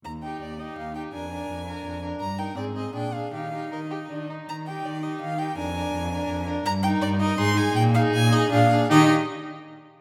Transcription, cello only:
X:1
M:3/4
L:1/8
Q:1/4=163
K:Eb
V:1 name="Cello" clef=bass
E,,2 E,,2 E,,2 | F,,2 F,,2 F,,2 | G,,2 A,,2 B,,2 | E,2 E,2 E,2 |
E,2 E,2 E,2 | F,,2 F,,2 F,,2 | G,,2 G,,2 A,,2 | B,,2 B,,2 B,,2 |
E, z4 z |]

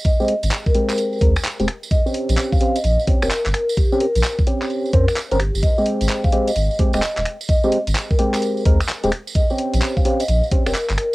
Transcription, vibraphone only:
X:1
M:4/4
L:1/16
Q:"Swing 16ths" 1/4=129
K:Bbdor
V:1 name="Vibraphone"
e e z3 B6 z4 z | e2 z3 f f e e z2 B2 z B2 | G2 B B z6 B2 z2 G G | e2 z3 f f e e z2 e e z3 |
e e z3 B6 z4 z | e2 z3 f f e e z2 B2 z B2 |]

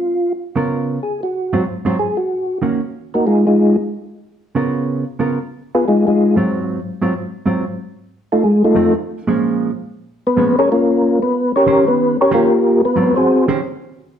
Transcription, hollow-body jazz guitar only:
X:1
M:4/4
L:1/8
Q:"Swing" 1/4=186
K:Db
V:1 name="Hollow-body jazz guitar"
z3 [D,_CFB]3 z2 | z [A,,G,CF] z [A,,G,CF] z4 | [E,B,DG] z6 z | z4 [D,_CFB]3 z |
[D,_CFB] z6 [A,,G,=CF]- | [A,,G,CF]2 z [A,,G,CF] z2 [A,,G,CF] z | z6 [F,,E,=A,C] z | z [B,,F,A,D]3 z4 |
[B,,F,A,D] z6 z | [E,D=Gc]3 z [E,DGc] z3 | [A,,G,CF] z2 [E,D=Gc] z4 |]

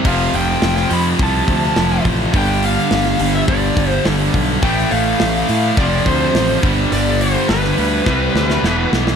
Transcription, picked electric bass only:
X:1
M:4/4
L:1/8
Q:1/4=105
K:Gmix
V:1 name="Picked electric bass" clef=bass
F,,, F,,, F,,, F,, C,, D,, F,,, A,,, | G,,,2 G,,, G,,, G,,, G,,, G,,, B,,, | A,,, A,,, A,,, A,, F,,, D,, A,,, G,,, | G,,,2 G,,, D,, C,, D,, E,,, B,,, |]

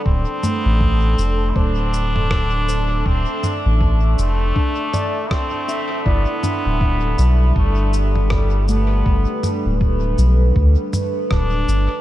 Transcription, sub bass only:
X:1
M:4/4
L:1/16
Q:"Swing 16ths" 1/4=80
K:G
V:1 name="Sub bass" clef=bass
D,,, z2 A,,,3 =F,,,2 D,,,8 | D,,, z2 A,,,3 =F,,,2 z8 | G,,, z2 D,,,3 B,,,2 G,,,8 | G,,, z2 D,,,3 B,,,2 D,, z3 D,,,2 G,,, z |]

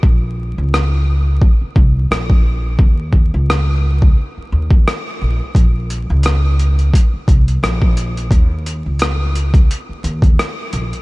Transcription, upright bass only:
X:1
M:4/4
L:1/16
Q:"Swing 16ths" 1/4=87
K:Ebdor
V:1 name="Upright bass" clef=bass
B,,,3 D,,4- D,, z2 C,,2 B,,,4 | E,,3 D,,4- D,, z2 E,,2 z2 B,,, z | B,,,3 D,,4- D,, z2 C,,2 B,,,4 | E,,3 D,,4- D,, z2 E,,2 z2 B,,, z |]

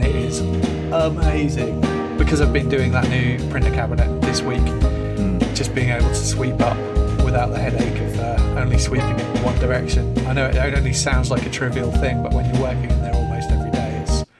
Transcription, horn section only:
X:1
M:4/4
L:1/16
Q:"Swing" 1/4=101
K:Eb
V:1 name="Horn section"
z8 [E,B,G] z3 [E,B,G]4 | z8 [E,B,G] z3 [E,B,G]4 | z8 [E,CA] z3 [E,CA]4 | z8 [E,CA] z3 [E,CA]4 |
z16 | z16 |]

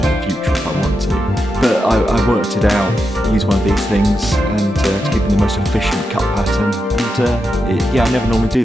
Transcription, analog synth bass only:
X:1
M:4/4
L:1/16
Q:"Swing 16ths" 1/4=112
K:Gdor
V:1 name="Analog synth bass" clef=bass
D,, z2 D,, D, D, G,,,3 G,, z G,,, z2 A,,, F,,, | B,,, z2 B,,, B,, B,, z B,,, G,,, G,, z G,,, z G,,, G,,, A,,, | D,, z2 D,, D, D, G,,,3 G,, z G,,, z2 A,,, F,,, | B,,, z2 B,,, B,, B,, z B,,, G,,, G,, z G,,, z G,,, G,,, A,,, |]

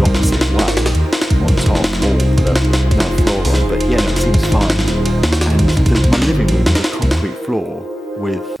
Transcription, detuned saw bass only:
X:1
M:4/4
L:1/16
Q:1/4=168
K:Fm
V:1 name="Detuned saw bass" clef=bass
C,,6 G,,,2 B,,,2 E,, z3 C,, E,, | F,,,6 C,,4 C,,6 | F,,,6 C,,2 E,,,2 F,,,6 | A,,,6 E,,,4 E,,6 |
C,,6 G,,,2 B,,,2 =E,, z3 C,, E,, | z16 |]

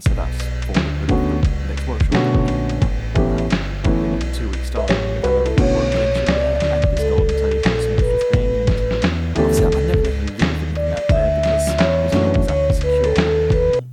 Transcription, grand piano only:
X:1
M:4/4
L:1/16
Q:"Swing 16ths" 1/4=87
K:Bm
V:1 name="Grand piano"
z16 | z8 z3 [Be] [Gc]2 [FB] [EA]- | [EA] z12 z3 | z16 |
z16 |]
V:2 name="Grand piano"
z6 [D,A,B,CF]2 z4 [D,A,B,CF]4 | z2 [E,A,B,CG]2 z2 [E,A,B,CE]2 z8 | [D,A,B,CF]2 z12 z2 | z6 [E,A,B,CG]2 z8 |
z6 [E,A,CDF]2 z8 |]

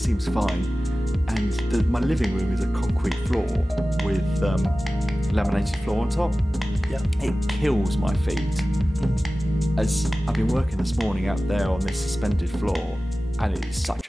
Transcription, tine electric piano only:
X:1
M:4/4
L:1/16
Q:"Swing 16ths" 1/4=137
K:Bbm
V:1 name="Tine electric piano" clef=bass
E2 C12- C2 | B,4 B,12- | B,2 E, G,4- G, C,8- | C,6 z2 B,,8- |
B,,6 z2 D,4 E, G,3- | G,4 E,12- | E,2 B,4 D8- D2- | D4 z12 |]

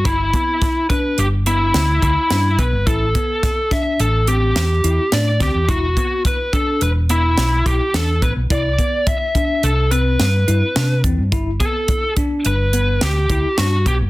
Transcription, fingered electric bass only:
X:1
M:5/4
L:1/16
Q:1/4=106
K:G
V:1 name="Fingered electric bass" clef=bass
G,,,2 z6 G,,,4 D,,2 D,, z G,,2 B,,, G,,, | A,,,2 z6 A,,,4 E,,2 E,, z A,,2 D,, E,, | E,,,2 z6 E,,,4 B,,,2 B,,, z E,,2 A,,, B,,, | C,,2 z6 C,,4 G,,2 G,, z C,2 E,, G,, |
G,,,2 z6 G,,,4 D,,2 D,, z G,,2 B,,, G,,, |]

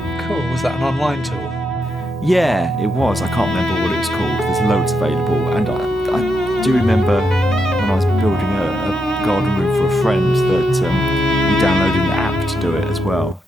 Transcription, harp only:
X:1
M:3/4
L:1/16
Q:1/4=69
K:E
V:1 name="Harp" clef=bass
E,, E G, E G, B,, B, B,, G, B, B,, G, | E,, E G, E G, B,, B, B,, G, B, B,, G, | B,,, D A, D A, F,, =C F,, A, C F,, A, | ^B,,, F G, F G, ^B,, G, B,, G, B,, G, B,, |
C,, E G, E G, G,, G, G,, G, G,, G, G,, |]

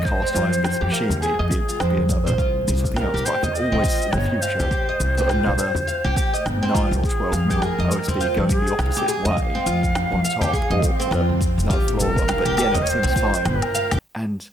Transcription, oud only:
X:1
M:4/4
L:1/16
Q:"Swing 16ths" 1/4=103
K:Fm
V:1 name="Oud"
z C F z2 G f2 A e z F c z2 c | F z3 f G G e z C F z3 f G | G e z C F z3 f G G e z C F z | z2 f G A e z C F z3 f G A e |
z C F z3 f G A e z C F z3 | F z3 f G G e z C F z3 f G |]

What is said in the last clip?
cast iron bits of machinery, it'd be, be another, need something else. But I can always, in the future, put another 9 or 12 mil OSB going the opposite way on top or put a, another floor on. But yeah, no, it seems fine and